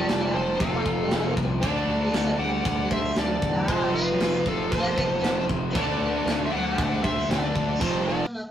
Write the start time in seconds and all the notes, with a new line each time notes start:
Already playing: F2 C3 F3 A4 D5
0.08 F1, snare, crash
0.33 F1 F2 C3 F3 A4 C5
0.60 F1 F4 A4, kick, crash
0.85 F1, kick
1.11 F1, snare, crash
1.37 C2, kick
1.60 D2 D3 A3 A4 D5, kick, crash
1.65 D4
1.87 D2
2.13 D2, snare, crash
2.38 D2 D3 A3 D4 D5 F#5
2.65 D2, kick, crash
2.91 D2 C5 E5, kick
3.16 D2 A4 D5, snare, crash
3.42 E2, kick
3.67 F1 F2 C3 F3 A4 C5, kick, crash
3.93 F4 B4
4.20 F1, snare, crash
4.45 F1 F2 C3 F3 F4 A4, kick
4.71 F1 A4 C5, kick, crash
4.98 F1, kick
5.21 F1, snare, crash
5.49 F1, kick
5.73 D2 D3 A3 D4 A4, kick, crash
5.77 D5
6.00 D2
6.25 D2, snare, crash
6.45 C5 E5
6.50 D2 D3 A3 D4 D5 F#5
6.76 D2 D3 A3 D4, kick, crash
7.03 D2 C5 E5, kick
7.29 D2 A4 D5, snare, crash
7.56 D2, kick
7.79 F1 F2 C3 F3 A4 C5, kick, crash
8.05 A4 D5